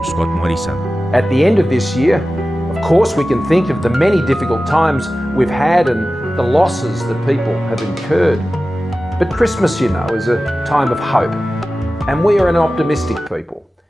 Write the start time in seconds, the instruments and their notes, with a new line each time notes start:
Already playing: ambient pad E3, grand piano G4, celesta B5
0.07 cello section E2, grand piano E3, ambient pad G3 B3 F#5
0.46 grand piano B3
0.66 cello section G2
0.84 grand piano G4
1.23 grand piano B4
1.60 grand piano B3
2.00 cello section E2
2.38 grand piano G4
2.76 grand piano E5
3.15 cello section C#2, grand piano C#3, ambient pad C#3 F3 G#3 B3 F4, celesta C#6
3.54 grand piano G#3
3.74 cello section F2
3.93 grand piano B3, celesta F6
4.31 grand piano F4, celesta D#6
4.68 grand piano G#3, celesta F6
5.08 cello section C#2
5.46 grand piano B3
5.84 cello section F2, grand piano G#4, celesta F#6
6.22 cello section F#2, grand piano F#3, ambient pad F#3 A#3 F#4 A#4
6.61 grand piano C#4
6.81 cello section A#2
7.00 grand piano A#4
7.38 grand piano C#5
7.77 grand piano C#4, snare
7.97 snare
8.16 cello section F#2
8.35 high tom
8.53 grand piano A#4, mid tom
8.92 grand piano F#5, floor tom
9.12 floor tom
9.30 cello section A2, ambient pad E3 A3 E4 A4, grand piano A3, celesta E6, kick, floor tom
9.69 grand piano E4
9.89 cello section C#3, floor tom
10.07 grand piano C#5, celesta G6, cross-stick
10.45 grand piano E5, celesta F#6, floor tom
10.85 grand piano E4, celesta E6
11.24 cello section A2
11.62 grand piano C#4, cross-stick
11.82 floor tom
12.01 cello section A2, grand piano A5, celesta D6, kick, floor tom
12.38 cello section B2, ambient pad D3 F#3 B3 F#4, grand piano B3, celesta D6, kick, floor tom
12.77 grand piano F#4
12.96 cello section D3, floor tom
13.15 grand piano A4, celesta F#6, cross-stick